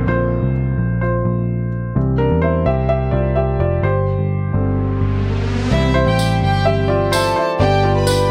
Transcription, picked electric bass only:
0.07 0.40 A#1 medium
0.43 0.76 C2 medium
0.78 1.22 A#1 medium
1.25 1.92 A#1 medium
1.96 2.29 C2 loud
2.31 2.64 E2 medium
2.66 3.10 C2 medium
3.13 3.57 C2 medium
3.59 3.82 F1 medium
3.83 4.16 G1 loud
4.19 4.52 G1 medium
4.54 4.98 G1 medium
5.01 5.68 G1 medium
5.71 6.04 C2 loud
6.07 6.40 A1 loud
6.43 7.32 G1 medium
7.60 8.30 G1 loud

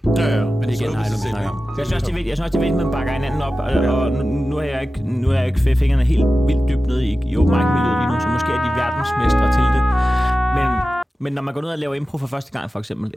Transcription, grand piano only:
0.06 1.90 G#3 soft
0.06 1.91 C#4 soft
0.06 1.91 F#4 soft
0.06 1.91 B4 soft
0.06 1.91 E5 soft
0.98 1.42 G#5 soft
1.22 1.61 A5 soft
1.46 1.73 C#6 soft
1.68 2.00 D#6 soft
2.53 3.73 G#3 soft
2.53 3.73 C#4 soft
2.53 3.73 F#4 soft
2.53 3.74 B4 soft
2.53 3.75 E5 soft
2.84 3.26 C#6 soft
3.07 3.45 A5 soft
3.29 3.57 G#5 soft
3.52 3.83 F#5 soft
3.74 5.56 G#3 soft
3.74 5.57 C#4 soft
3.74 5.57 F#4 soft
3.74 5.57 B4 soft
3.74 5.57 D#5 medium
6.17 7.37 G#3 soft
6.17 7.40 C#4 soft
6.17 7.41 F#4 soft
6.17 7.42 B4 soft
6.22 7.42 D#5 soft
7.37 11.03 D#3 soft
7.37 11.03 G#3 soft
7.42 11.03 F#3 soft
7.42 11.03 C#4 soft
7.48 11.03 B4 soft
9.25 11.03 B3 soft
9.25 11.03 D#4 soft
9.25 11.03 G#4 soft
9.25 11.03 C#5 soft

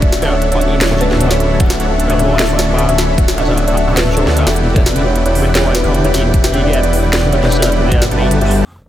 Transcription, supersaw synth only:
0.02 0.13 D4 medium
0.02 0.13 A4 medium
0.02 0.13 C#5 medium
0.02 0.13 E5 medium
0.22 0.49 D4 medium
0.22 0.49 A4 medium
0.22 0.49 C#5 medium
0.22 0.49 E5 medium
0.22 0.49 F#5 medium
0.51 0.79 D4 medium
0.51 0.79 A4 medium
0.51 0.79 C#5 medium
0.51 0.79 E5 medium
0.51 0.79 F#5 loud
0.81 1.08 D4 medium
0.81 1.08 A4 medium
0.81 1.08 C#5 medium
0.81 1.08 E5 medium
0.81 1.08 A5 loud
1.11 1.28 D4 medium
1.11 1.28 A4 medium
1.11 1.28 C#5 medium
1.11 1.28 E5 medium
1.11 1.28 F#5 loud
1.30 1.58 D4 medium
1.30 1.58 A4 medium
1.30 1.58 C#5 medium
1.30 1.58 E5 medium
1.30 1.58 B5 loud
1.60 1.71 D4 medium
1.60 1.71 A4 medium
1.60 1.71 C#5 medium
1.80 2.07 D4 medium
1.80 2.07 A4 medium
1.80 2.07 C#5 medium
1.80 2.07 E5 medium
1.80 2.07 F#5 medium
2.10 2.37 D4 medium
2.10 2.37 A4 medium
2.10 2.37 C#5 medium
2.10 2.37 E5 medium
2.10 2.37 F#5 loud
2.39 2.66 D4 medium
2.39 2.66 A4 medium
2.39 2.66 C#5 medium
2.39 2.66 E5 medium
2.39 2.66 A5 loud
2.69 2.86 D4 medium
2.69 2.86 A4 medium
2.69 2.86 C#5 medium
2.69 2.86 E5 medium
2.69 2.86 F#5 loud
2.89 3.16 D4 medium
2.89 3.16 A4 medium
2.89 3.16 C#5 medium
2.89 3.16 E5 medium
2.89 3.16 B5 loud
3.18 3.29 D4 medium
3.18 3.29 A4 medium
3.18 3.29 C#5 medium
3.18 3.29 E5 medium
3.18 3.29 F#5 loud
3.38 3.65 D4 medium
3.38 3.65 A4 medium
3.38 3.65 C#5 medium
3.38 3.65 E5 medium
3.38 3.65 F#5 medium
3.68 3.95 D4 medium
3.68 3.95 A4 medium
3.68 3.95 C#5 medium
3.68 3.95 E5 medium
3.68 3.95 F#5 loud
3.97 4.24 D4 medium
3.97 4.24 A4 medium
3.97 4.24 C#5 medium
3.97 4.24 E5 medium
3.97 4.24 A5 loud
4.27 4.44 D4 medium
4.27 4.44 A4 medium
4.27 4.44 C#5 medium
4.27 4.44 E5 medium
4.27 4.44 F#5 loud
4.46 4.73 E4 medium
4.46 4.73 B4 medium
4.46 4.73 D5 medium
4.46 4.73 F#5 medium
4.46 4.74 G5 medium
4.76 4.87 E4 medium
4.76 4.87 B4 medium
4.76 4.87 D5 medium
4.76 4.87 F#5 medium
4.76 4.87 G5 loud
4.95 5.23 E4 medium
4.95 5.23 B4 medium
4.95 5.23 D5 medium
4.95 5.23 F#5 medium
4.95 5.23 G5 medium
5.25 5.53 E4 medium
5.25 5.52 B4 medium
5.25 5.52 D5 medium
5.25 5.53 F#5 medium
5.25 5.52 G5 loud
5.55 5.82 E4 medium
5.55 5.82 B4 medium
5.55 5.82 D5 medium
5.85 6.02 E4 medium
5.85 6.02 B4 medium
5.85 6.02 D5 medium
5.85 6.02 F#5 medium
5.85 6.02 G5 loud
6.04 6.31 E4 medium
6.04 6.31 B4 medium
6.04 6.31 D5 medium
6.04 6.31 F#5 medium
6.04 6.31 G5 loud
6.34 6.45 E4 medium
6.34 6.44 B4 medium
6.34 6.44 D5 medium
6.34 6.45 F#5 medium
6.34 6.45 G5 loud
6.53 6.81 E4 medium
6.53 6.81 B4 medium
6.53 6.81 D5 medium
6.53 6.81 F#5 medium
6.53 6.81 G5 medium
6.83 7.10 E4 medium
6.83 7.10 B4 medium
6.83 7.10 D5 medium
6.83 7.10 F#5 medium
6.83 7.10 G5 loud
7.13 7.40 E4 medium
7.13 7.40 B4 medium
7.13 7.40 D5 medium
7.13 7.40 F#5 medium
7.13 7.40 G5 loud
7.42 7.60 E4 medium
7.42 7.60 B4 medium
7.42 7.60 D5 medium
7.42 7.60 F#5 medium
7.42 7.60 G5 loud
7.62 7.89 E4 medium
7.62 7.89 B4 medium
7.62 7.89 D5 medium
7.62 7.89 F#5 medium
7.62 7.89 G5 loud
7.92 8.02 G3 medium
7.92 8.02 G4 medium
7.92 8.02 B4 medium
7.92 8.02 F#5 medium
8.11 8.39 G3 medium
8.11 8.39 G4 medium
8.11 8.39 B4 medium
8.11 8.39 F#5 medium
8.11 8.39 A5 medium
8.41 8.65 G3 medium
8.41 8.65 G4 medium
8.41 8.65 B4 medium
8.41 8.65 F#5 medium
8.41 8.65 A5 loud

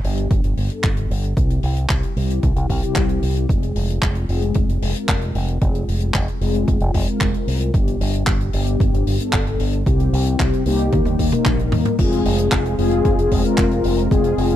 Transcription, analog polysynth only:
0.04 0.67 G2 medium
0.04 0.67 G3 medium
0.04 0.67 B3 medium
0.04 0.67 D4 medium
0.04 0.67 G4 loud
0.70 1.34 G2 medium
0.70 1.34 G3 medium
0.70 1.34 B3 medium
0.70 1.34 D4 medium
0.70 1.34 A4 medium
1.37 2.13 E4 medium
2.16 2.80 C3 medium
2.16 2.80 G3 medium
2.16 2.80 C4 medium
2.16 2.80 E4 medium
2.16 2.80 G4 loud
2.83 3.46 C3 loud
2.83 3.46 G3 medium
2.83 3.46 C4 medium
2.83 3.46 E4 medium
2.83 3.46 G4 loud
3.49 4.26 G#3 medium
3.49 4.26 C4 medium
3.49 4.26 F4 medium
3.49 4.26 G#4 medium
4.29 4.92 G#3 medium
4.29 4.92 C4 medium
4.29 4.92 F4 medium
4.29 4.92 G#4 loud
4.95 5.58 G#3 medium
4.95 5.58 C4 medium
4.95 5.58 F4 medium
4.95 5.58 A#4 medium
5.62 6.38 G#3 medium
5.62 6.38 G#4 medium
6.41 7.04 G#3 medium
6.41 7.04 C4 medium
6.41 7.04 F4 medium
6.41 7.04 G#4 loud
7.08 7.71 G#3 medium
7.08 7.71 C4 medium
7.08 7.71 F4 medium
7.08 7.71 A#4 medium
7.74 8.50 G2 medium
7.74 8.50 G3 medium
7.74 8.50 B3 medium
7.74 8.50 D4 medium
7.74 8.50 G4 medium
8.54 9.17 G2 medium
8.54 9.17 G3 medium
8.54 9.17 B3 medium
8.54 9.17 D4 medium
8.54 9.17 G4 loud
9.20 9.83 G2 medium
9.20 9.83 G3 medium
9.20 9.83 B3 medium
9.20 9.83 D4 medium
9.20 9.83 A4 medium
9.86 10.63 C3 medium
9.86 10.63 G3 medium
9.86 10.63 C4 medium
9.86 10.63 E4 medium
9.86 10.63 G4 medium
10.66 11.29 G3 medium
10.66 11.29 A#3 medium
10.66 11.29 D#4 medium
10.66 11.29 G4 loud
11.32 11.96 G3 medium
11.32 11.96 A#3 medium
11.32 11.96 D#4 medium
11.32 11.96 A#4 medium
11.99 12.75 G#3 medium
11.99 12.75 C4 medium
11.99 12.75 F4 medium
11.99 12.75 G#4 medium
12.78 13.42 G#3 medium
12.78 13.42 C4 medium
12.78 13.42 F4 medium
12.78 13.42 G#4 loud
13.45 14.08 G#3 medium
13.45 14.08 C4 medium
13.45 14.08 F4 medium
13.45 14.08 A#4 medium
14.11 14.55 G#3 medium
14.11 14.55 C4 medium
14.11 14.55 F4 medium
14.11 14.55 G#4 medium

